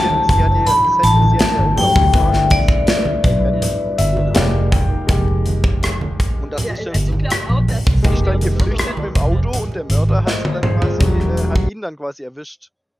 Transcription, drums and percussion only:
0.10 muted conga, high conga
0.29 kick, closed hi-hat
0.67 closed hi-hat, muted conga, low conga
0.84 muted conga
1.03 closed hi-hat
1.22 high conga
1.39 snare, closed hi-hat, muted conga
1.77 open hi-hat, high conga, low conga
1.96 kick
2.14 kick, closed hi-hat, muted conga
2.32 snare, muted conga
2.50 kick, closed hi-hat, high conga
2.68 kick
2.87 snare, closed hi-hat, muted conga
3.05 muted conga, high conga
3.24 kick, closed hi-hat
3.62 closed hi-hat, muted conga, low conga
3.98 closed hi-hat
4.17 high conga
4.35 snare, closed hi-hat, muted conga
4.54 muted conga
4.72 kick, closed hi-hat, high conga, low conga
5.09 kick, closed hi-hat, muted conga
5.28 muted conga
5.46 closed hi-hat, high conga
5.64 kick
5.83 cross-stick, closed hi-hat, muted conga
6.01 muted conga, high conga
6.20 kick, closed hi-hat
6.58 closed hi-hat, muted conga, low conga
6.75 muted conga
6.94 closed hi-hat
7.12 high conga
7.30 cross-stick, closed hi-hat
7.49 muted conga
7.68 open hi-hat, high conga, low conga
7.87 kick
8.04 kick, closed hi-hat, muted conga
8.24 muted conga
8.41 closed hi-hat, high conga
8.60 kick
8.78 cross-stick, closed hi-hat
8.97 muted conga, high conga
9.15 kick, closed hi-hat
9.53 closed hi-hat, muted conga, low conga
9.72 muted conga
9.90 closed hi-hat
10.09 high conga
10.27 snare
10.45 high tom
10.63 mid tom, high conga, low conga
10.82 floor tom
11.00 kick, closed hi-hat
11.20 cross-stick
11.37 closed hi-hat
11.56 kick

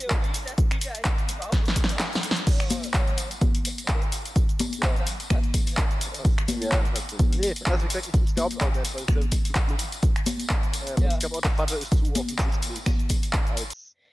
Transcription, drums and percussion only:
0.00 closed hi-hat, shaker
0.10 kick, clap, closed hi-hat, shaker
0.24 closed hi-hat, shaker
0.34 open hi-hat, shaker
0.48 closed hi-hat, shaker
0.58 kick, closed hi-hat, shaker
0.71 finger snap, closed hi-hat, shaker
0.81 open hi-hat, shaker
0.95 closed hi-hat, shaker
1.05 kick, clap, closed hi-hat, shaker
1.18 closed hi-hat, shaker
1.29 open hi-hat, shaker
1.42 closed hi-hat, shaker
1.52 kick, snare, closed hi-hat, shaker
1.66 snare, closed hi-hat, shaker
1.76 kick, open hi-hat, shaker
1.84 snare
1.89 open hi-hat, shaker
1.99 snare, clap, closed hi-hat, shaker
2.13 snare, closed hi-hat, shaker
2.23 open hi-hat, shaker
2.31 snare
2.36 closed hi-hat, shaker
2.47 kick, closed hi-hat, tambourine, crash, shaker
2.60 finger snap, closed hi-hat, shaker
2.70 open hi-hat, tambourine, high conga, shaker
2.83 closed hi-hat, tambourine, shaker
2.94 kick, clap, closed hi-hat, shaker
3.07 closed hi-hat, shaker
3.18 open hi-hat, tambourine, shaker
3.31 closed hi-hat, tambourine, shaker
3.41 kick, closed hi-hat, tambourine, high conga, shaker
3.55 open hi-hat, shaker
3.65 open hi-hat, tambourine, shaker
3.78 closed hi-hat, tambourine, shaker
3.88 kick, clap, closed hi-hat, shaker
4.02 closed hi-hat, shaker
4.12 open hi-hat, tambourine, shaker
4.25 closed hi-hat, tambourine, shaker
4.36 kick, closed hi-hat, tambourine, shaker
4.49 closed hi-hat, shaker
4.59 open hi-hat, tambourine, high conga, shaker
4.73 closed hi-hat, tambourine, shaker
4.83 kick, clap, closed hi-hat, tambourine, shaker
4.96 closed hi-hat, shaker
5.07 open hi-hat, tambourine, shaker
5.20 closed hi-hat, tambourine, shaker
5.30 finger snap, kick, closed hi-hat, tambourine, high conga, shaker
5.44 closed hi-hat, shaker
5.54 kick, open hi-hat, tambourine, shaker
5.67 open hi-hat, tambourine, shaker
5.77 kick, clap, closed hi-hat, tambourine, shaker
5.91 closed hi-hat, shaker
6.01 open hi-hat, tambourine, shaker
6.14 closed hi-hat, tambourine, shaker
6.25 kick, closed hi-hat, tambourine, shaker
6.38 finger snap, closed hi-hat, shaker
6.48 open hi-hat, tambourine, high conga, shaker
6.62 closed hi-hat, tambourine, shaker
6.72 kick, clap, closed hi-hat, shaker
6.85 closed hi-hat, shaker
6.96 open hi-hat, tambourine, shaker
7.09 closed hi-hat, tambourine, shaker
7.19 kick, closed hi-hat, tambourine, high conga, shaker
7.33 open hi-hat, shaker
7.43 open hi-hat, tambourine, shaker
7.56 closed hi-hat, tambourine, shaker
7.66 kick, clap, closed hi-hat, shaker
7.80 closed hi-hat, shaker
7.90 open hi-hat, tambourine, shaker
8.03 closed hi-hat, tambourine, shaker
8.14 kick, closed hi-hat, tambourine, shaker
8.27 closed hi-hat, shaker
8.37 open hi-hat, tambourine, high conga, shaker
8.51 closed hi-hat, tambourine, shaker
8.61 kick, clap, closed hi-hat, shaker
8.74 closed hi-hat, shaker
8.85 open hi-hat, tambourine, shaker
8.98 closed hi-hat, tambourine, shaker
9.08 finger snap, kick, closed hi-hat, tambourine, high conga, shaker
9.21 closed hi-hat, shaker
9.31 kick, open hi-hat, tambourine, shaker
9.45 open hi-hat, tambourine, shaker
9.55 kick, clap, closed hi-hat, shaker
9.69 closed hi-hat, shaker
9.79 open hi-hat, tambourine, shaker
9.92 closed hi-hat, tambourine, shaker
10.02 kick, closed hi-hat, tambourine, shaker
10.16 finger snap, closed hi-hat, shaker
10.26 open hi-hat, tambourine, high conga, shaker
10.39 closed hi-hat, tambourine, shaker
10.50 kick, clap, closed hi-hat, shaker
10.63 closed hi-hat, shaker
10.73 open hi-hat, tambourine, shaker
10.87 closed hi-hat, tambourine, shaker
10.97 kick, closed hi-hat, tambourine, high conga, shaker
11.10 open hi-hat, shaker
11.20 open hi-hat, tambourine, shaker
11.34 closed hi-hat, tambourine, shaker
11.44 kick, clap, closed hi-hat, shaker
11.58 closed hi-hat, shaker
11.68 open hi-hat, tambourine, shaker
11.81 closed hi-hat, tambourine, shaker
11.92 kick, closed hi-hat, tambourine, shaker
12.05 closed hi-hat, shaker
12.15 open hi-hat, tambourine, high conga, shaker
12.28 closed hi-hat, tambourine, shaker
12.39 kick, clap, closed hi-hat, shaker
12.52 closed hi-hat, shaker
12.62 open hi-hat, tambourine, shaker
12.75 closed hi-hat, tambourine, shaker
12.86 finger snap, kick, closed hi-hat, tambourine, high conga, shaker
12.99 closed hi-hat, shaker
13.09 kick, open hi-hat, tambourine, shaker
13.23 open hi-hat, tambourine, shaker
13.33 kick, clap, closed hi-hat, tambourine, shaker
13.47 closed hi-hat, shaker
13.57 open hi-hat, tambourine, shaker
13.70 closed hi-hat

